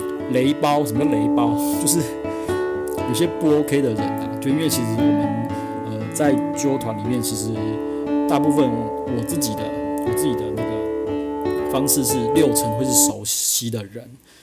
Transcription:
0.00 0.42 D3 medium
0.00 0.69 B3 soft
0.00 0.19 F#4 loud
0.20 0.95 E4 medium
0.44 1.47 D3 medium
0.70 0.93 B3 soft
0.95 2.47 D2 medium
0.95 1.72 D4 medium
1.47 1.96 D3 medium
1.73 2.23 E4 loud
1.98 2.98 D3 medium
2.24 2.48 E4 loud
2.48 3.98 D2 medium
2.48 2.97 F#4 loud
2.75 4.24 A3 medium
2.98 3.49 D3 medium
2.98 3.23 E4 loud
3.25 3.99 E4 medium
3.50 3.99 D3 medium
3.98 5.48 A2 medium
3.98 5.21 C#4 loud
4.24 4.49 B3 soft
4.49 4.97 E3 medium
4.49 5.47 B3 medium
4.73 4.98 E4 loud
4.98 5.46 E3 medium
4.98 5.24 D4 loud
5.23 7.04 C#4 medium
5.49 7.05 A2 medium
5.49 5.75 B3 medium
5.76 6.00 B3 soft
6.01 6.52 E3 medium
6.01 6.26 B3 medium
6.25 6.78 B3 soft
6.25 7.04 D4 medium
6.54 7.02 E3 medium
6.80 7.02 B3 soft
7.04 8.57 D2 medium
7.04 7.55 F#4 loud
7.31 8.33 A3 soft
7.55 8.06 D3 medium
7.55 8.06 E4 medium
8.06 9.07 D3 medium
8.06 8.95 D4 medium
8.33 8.57 A3 soft
8.44 9.05 C#4 medium
8.57 10.08 D2 medium
8.57 9.83 A3 medium
9.06 9.57 D3 medium
9.06 9.82 C#4 medium
9.31 10.06 D4 medium
9.57 10.57 D3 medium
9.84 10.33 A3 soft
10.06 11.57 D2 medium
10.06 10.57 F#4 loud
10.33 11.56 A3 soft
10.57 11.05 D3 medium
10.57 11.08 E4 loud
11.07 12.08 D3 medium
11.07 11.45 D4 medium
11.45 12.09 F#4 loud
11.58 13.11 D2 medium
11.58 13.11 A3 medium
12.09 12.59 D3 medium
12.09 12.34 A4 loud
12.35 13.11 D4 loud
12.60 13.11 D3 medium

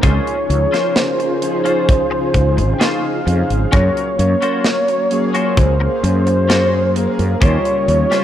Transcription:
0.03 0.18 C#2 loud
0.03 3.69 C#3 medium
0.03 0.67 F3 medium
0.03 0.38 C#4 loud
0.03 0.67 C#4 medium
0.03 0.68 D#4 medium
0.03 0.38 F4 medium
0.03 3.69 F4 medium
0.03 0.38 G#4 loud
0.03 3.69 G#4 medium
0.03 0.68 G#4 medium
0.03 0.38 C5 loud
0.03 0.98 C#5 loud
0.03 kick loud
0.03 closed hi-hat medium
0.27 closed hi-hat medium
0.50 0.65 C#2 loud
0.50 closed hi-hat medium
0.72 1.36 F3 medium
0.72 0.95 C#4 medium
0.72 1.37 C#4 medium
0.72 1.37 D#4 medium
0.72 0.96 F4 medium
0.72 0.96 G#4 medium
0.72 1.37 A#4 medium
0.72 1.36 C5 medium
0.72 0.96 C5 loud
0.72 snare soft
0.72 closed hi-hat medium
0.96 2.75 C5 loud
0.96 snare loud
0.96 closed hi-hat medium
1.19 muted clean electric guitar stroke soft
1.19 closed hi-hat soft
1.41 2.06 F3 loud
1.41 2.06 C#4 medium
1.41 2.06 D#4 medium
1.41 2.07 G#4 loud
1.41 2.06 C5 medium
1.41 closed hi-hat loud
1.65 1.88 C#4 medium
1.65 1.88 F4 medium
1.65 1.88 G#4 medium
1.65 1.88 C5 medium
1.65 closed hi-hat medium
1.89 kick loud
1.89 closed hi-hat medium
2.11 2.76 F3 medium
2.11 2.76 C#4 medium
2.11 2.76 D#4 medium
2.11 2.76 G#4 medium
2.11 2.76 C5 medium
2.11 muted clean electric guitar stroke loud
2.34 2.59 C#2 medium
2.34 muted clean electric guitar stroke soft
2.34 kick medium
2.34 closed hi-hat medium
2.57 2.72 G#1 medium
2.57 muted clean electric guitar stroke soft
2.57 closed hi-hat medium
2.74 2.82 G5 medium
2.80 3.21 F3 medium
2.80 3.04 C#4 medium
2.80 3.21 C#4 medium
2.80 3.22 D#4 medium
2.80 3.04 F4 medium
2.80 3.04 G#4 medium
2.80 3.22 G#4 medium
2.80 3.21 C5 medium
2.80 3.04 C5 medium
2.80 3.75 F5 loud
2.80 snare loud
2.80 closed hi-hat medium
3.26 3.42 F2 loud
3.26 3.67 F3 medium
3.26 3.67 C#4 medium
3.26 3.68 D#4 medium
3.26 3.68 G#4 medium
3.26 3.67 C5 medium
3.26 muted clean electric guitar stroke soft
3.26 closed hi-hat medium
3.50 3.65 G#1 medium
3.50 closed hi-hat medium
3.72 3.88 F#2 medium
3.72 4.36 F#3 medium
3.72 4.37 A#3 medium
3.72 7.38 A#3 medium
3.72 4.07 C#4 loud
3.72 4.37 C#4 medium
3.72 4.07 F4 loud
3.72 4.08 F#4 loud
3.72 4.37 G#4 medium
3.72 4.08 A#4 loud
3.72 4.19 C#5 loud
3.72 4.37 F5 medium
3.72 kick loud
3.72 closed hi-hat medium
3.97 closed hi-hat medium
4.19 4.34 F#2 loud
4.19 5.51 C#5 loud
4.19 closed hi-hat medium
4.42 5.06 F#3 medium
4.42 5.06 A#3 medium
4.42 4.65 C#4 medium
4.42 5.06 C#4 medium
4.42 4.65 F4 medium
4.42 4.65 F#4 medium
4.42 5.06 A#4 medium
4.42 4.65 C5 loud
4.42 5.06 F5 medium
4.42 closed hi-hat medium
4.64 snare loud
4.64 closed hi-hat medium
4.88 muted clean electric guitar stroke soft
4.88 closed hi-hat medium
5.11 5.75 F#3 loud
5.11 5.75 A#3 medium
5.11 5.75 C#4 medium
5.11 5.76 G#4 loud
5.11 5.76 F5 medium
5.11 closed hi-hat medium
5.34 5.57 C#4 medium
5.34 5.57 F4 medium
5.34 5.57 F#4 medium
5.34 5.58 C5 medium
5.34 closed hi-hat medium
5.51 5.60 C#5 medium
5.57 5.87 C#2 loud
5.57 6.98 C5 loud
5.57 kick loud
5.57 closed hi-hat medium
5.80 6.45 F#3 medium
5.80 6.45 A#3 medium
5.80 6.45 C#4 medium
5.80 6.46 G#4 medium
5.80 6.45 F5 medium
5.80 muted clean electric guitar stroke loud
6.03 7.06 F#2 loud
6.03 muted clean electric guitar stroke soft
6.03 closed hi-hat loud
6.27 muted clean electric guitar stroke soft
6.27 closed hi-hat medium
6.49 6.90 F#3 medium
6.49 6.90 A#3 medium
6.49 6.73 C#4 medium
6.49 6.91 C#4 medium
6.49 6.73 F4 medium
6.49 6.73 F#4 medium
6.49 6.91 G#4 loud
6.49 6.73 C5 medium
6.49 6.91 F5 medium
6.49 snare loud
6.49 closed hi-hat medium
6.95 7.36 F#3 medium
6.95 7.37 A#3 medium
6.95 7.37 C#4 medium
6.95 7.37 G#4 medium
6.95 7.45 A#4 medium
6.95 7.37 F5 medium
6.95 muted clean electric guitar stroke soft
6.95 closed hi-hat medium
7.19 7.34 F#2 medium
7.19 closed hi-hat medium
7.41 7.57 D#2 loud
7.41 8.23 C#3 medium
7.41 8.06 G3 medium
7.41 7.77 C#4 loud
7.41 8.06 C#4 medium
7.41 7.77 F4 medium
7.41 8.23 F4 medium
7.41 8.06 F4 medium
7.41 7.77 G4 loud
7.41 8.23 G4 medium
7.41 8.07 A#4 medium
7.41 7.77 C5 loud
7.41 8.23 C#5 loud
7.41 8.06 D#5 medium
7.41 kick loud
7.41 closed hi-hat medium
7.65 closed hi-hat soft
7.88 8.03 D#2 loud
7.88 closed hi-hat medium
8.11 8.23 G3 medium
8.11 8.23 C#4 medium
8.11 8.23 F4 medium
8.11 8.23 G4 medium
8.11 8.23 C5 medium
8.11 snare soft
8.11 closed hi-hat medium

